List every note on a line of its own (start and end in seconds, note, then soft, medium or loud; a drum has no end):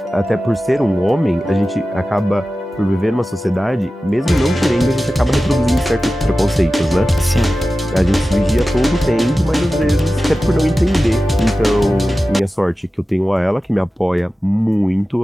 0.00 4.06 G3 medium
0.00 1.43 D4 medium
0.00 1.45 F4 medium
0.00 4.06 F4 medium
0.00 1.46 G4 medium
0.00 1.47 B4 medium
0.00 4.06 B4 medium
0.07 0.23 F5 loud
0.25 0.79 E5 loud
0.77 1.43 D5 medium
1.45 4.07 D4 medium
1.45 4.08 F4 medium
1.45 4.09 G4 medium
1.45 1.64 F5 medium
1.50 4.10 B4 medium
1.65 2.14 E5 medium
2.17 2.50 D5 medium
4.10 4.28 A3 medium
4.10 4.28 F4 medium
4.10 4.28 D5 medium
4.25 4.71 F1 loud
4.25 12.39 F3 medium
4.25 4.77 D4 loud
4.25 9.86 D4 medium
4.25 4.78 F4 medium
4.25 9.86 A4 medium
4.25 4.79 A4 medium
4.25 kick loud
4.25 closed hi-hat medium
4.25 crash loud
4.30 4.80 C5 loud
4.37 snare soft
4.37 muted conga medium
4.46 closed hi-hat medium
4.55 snare medium
4.62 4.96 C5 medium
4.62 snare loud
4.62 closed hi-hat medium
4.62 closed hi-hat loud
4.78 5.14 A1 medium
4.78 5.48 D4 medium
4.78 5.48 F4 medium
4.78 5.49 A4 medium
4.78 closed hi-hat medium
4.78 muted conga medium
4.78 high conga medium
4.83 5.50 D5 medium
4.90 closed hi-hat soft
4.98 5.71 D5 loud
4.98 closed hi-hat medium
5.07 closed hi-hat soft
5.16 5.35 C2 medium
5.16 kick loud
5.16 closed hi-hat medium
5.16 muted conga medium
5.25 snare soft
5.33 6.20 F1 medium
5.33 snare loud
5.33 closed hi-hat medium
5.33 closed hi-hat loud
5.43 kick medium
5.43 snare medium
5.43 closed hi-hat soft
5.49 5.63 D4 loud
5.49 5.64 F4 medium
5.49 5.64 A4 medium
5.49 5.65 D5 loud
5.49 closed hi-hat medium
5.66 6.17 D4 loud
5.66 6.19 F4 medium
5.66 6.19 A4 medium
5.66 6.41 F5 loud
5.66 kick loud
5.66 closed hi-hat medium
5.66 closed hi-hat loud
5.71 6.20 C5 loud
5.77 snare soft
5.77 muted conga medium
5.86 snare medium
5.86 closed hi-hat medium
6.03 snare loud
6.03 closed hi-hat loud
6.03 closed hi-hat medium
6.18 6.55 A1 medium
6.18 6.88 D4 medium
6.18 6.89 F4 medium
6.18 6.90 A4 medium
6.18 closed hi-hat medium
6.18 muted conga medium
6.18 high conga medium
6.24 6.90 D5 medium
6.38 6.55 D5 medium
6.38 closed hi-hat medium
6.48 snare soft
6.48 closed hi-hat soft
6.56 6.89 D5 loud
6.56 kick loud
6.56 closed hi-hat medium
6.73 snare loud
6.73 closed hi-hat medium
6.83 kick medium
6.83 closed hi-hat soft
6.90 7.07 F1 medium
6.90 7.04 D4 loud
6.90 7.04 F4 loud
6.90 7.05 A4 loud
6.90 7.93 C5 medium
6.90 7.05 D5 loud
6.90 closed hi-hat medium
7.06 7.52 F1 loud
7.06 7.57 D4 loud
7.06 7.59 F4 loud
7.06 7.60 A4 medium
7.06 kick loud
7.06 closed hi-hat medium
7.11 7.61 C5 loud
7.18 snare soft
7.18 muted conga medium
7.26 closed hi-hat medium
7.36 snare medium
7.44 snare loud
7.44 closed hi-hat medium
7.59 7.95 A1 medium
7.59 8.28 D4 medium
7.59 8.29 F4 medium
7.59 8.30 A4 medium
7.59 closed hi-hat medium
7.59 muted conga medium
7.59 high conga medium
7.64 8.31 D5 medium
7.70 closed hi-hat soft
7.79 closed hi-hat medium
7.88 closed hi-hat soft
7.96 8.15 C2 medium
7.96 kick loud
7.96 closed hi-hat medium
7.96 muted conga medium
8.06 snare soft
8.14 9.00 F1 medium
8.14 snare loud
8.14 closed hi-hat medium
8.23 kick medium
8.23 snare medium
8.23 closed hi-hat soft
8.30 8.44 D4 loud
8.30 8.44 F4 loud
8.30 8.45 A4 loud
8.30 8.45 D5 loud
8.30 closed hi-hat medium
8.46 8.98 D4 loud
8.46 8.99 F4 medium
8.46 9.00 A4 medium
8.46 kick loud
8.46 closed hi-hat medium
8.52 9.01 C5 loud
8.58 snare soft
8.58 muted conga medium
8.67 snare medium
8.67 closed hi-hat medium
8.76 snare soft
8.84 snare loud
8.84 closed hi-hat medium
8.94 snare soft
8.99 9.37 A1 medium
8.99 9.69 D4 medium
8.99 9.69 F4 medium
8.99 9.70 A4 medium
8.99 closed hi-hat medium
8.99 muted conga medium
8.99 high conga medium
9.04 9.71 D5 medium
9.19 snare loud
9.19 closed hi-hat medium
9.29 closed hi-hat soft
9.37 9.80 C2 medium
9.37 kick loud
9.37 closed hi-hat medium
9.46 closed hi-hat soft
9.54 snare loud
9.54 closed hi-hat medium
9.63 kick medium
9.63 closed hi-hat soft
9.71 9.84 D4 loud
9.71 9.85 F4 loud
9.71 9.85 A4 loud
9.71 9.86 D5 loud
9.71 closed hi-hat medium
9.81 9.89 C2 loud
9.87 10.32 G1 loud
9.87 12.39 B3 medium
9.87 10.38 D4 loud
9.87 10.40 F4 medium
9.87 12.39 G4 medium
9.87 10.40 G4 medium
9.87 kick loud
9.87 closed hi-hat medium
9.92 10.41 B4 loud
9.99 snare soft
9.99 muted conga medium
10.06 closed hi-hat medium
10.17 snare medium
10.24 10.57 B4 medium
10.24 snare loud
10.24 closed hi-hat medium
10.24 closed hi-hat loud
10.39 10.76 B1 medium
10.39 11.09 D4 medium
10.39 11.10 F4 medium
10.39 11.11 G4 medium
10.39 closed hi-hat medium
10.39 muted conga medium
10.39 high conga medium
10.45 11.11 D5 medium
10.51 closed hi-hat soft
10.59 11.26 D5 loud
10.59 closed hi-hat medium
10.69 closed hi-hat soft
10.77 10.96 D2 medium
10.77 kick loud
10.77 closed hi-hat medium
10.77 muted conga medium
10.86 snare soft
10.95 11.81 G1 medium
10.95 snare loud
10.95 closed hi-hat medium
11.04 kick medium
11.04 snare medium
11.04 closed hi-hat soft
11.11 11.25 D4 loud
11.11 11.25 F4 medium
11.11 11.26 G4 loud
11.11 11.26 D5 loud
11.11 closed hi-hat medium
11.27 11.78 D4 loud
11.27 11.80 F4 medium
11.27 11.81 G4 medium
11.27 12.02 F5 loud
11.27 kick loud
11.27 closed hi-hat medium
11.32 11.82 B4 loud
11.39 snare soft
11.39 muted conga medium
11.47 snare medium
11.47 closed hi-hat medium
11.65 snare loud
11.65 closed hi-hat medium
11.65 closed hi-hat loud
11.80 12.16 B1 medium
11.80 12.39 D4 medium
11.80 12.39 F4 medium
11.80 12.39 G4 medium
11.80 closed hi-hat medium
11.80 muted conga medium
11.80 high conga medium
11.85 12.39 D5 medium
12.00 12.16 D5 loud
12.00 closed hi-hat medium
12.08 snare soft
12.08 closed hi-hat soft
12.17 12.39 D5 loud
12.17 kick loud
12.17 closed hi-hat medium
12.35 snare loud
12.35 closed hi-hat medium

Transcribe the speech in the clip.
Até por ser um homem, a gente acaba por viver numa sociedade, mesmo não querendo, a gente acaba reproduzindo certos preconceitos, né? Sim. A gente se vigia todo o tempo, mas às vezes até por não entender. Então, minha sorte é que eu tenho a ela que me apoia muito.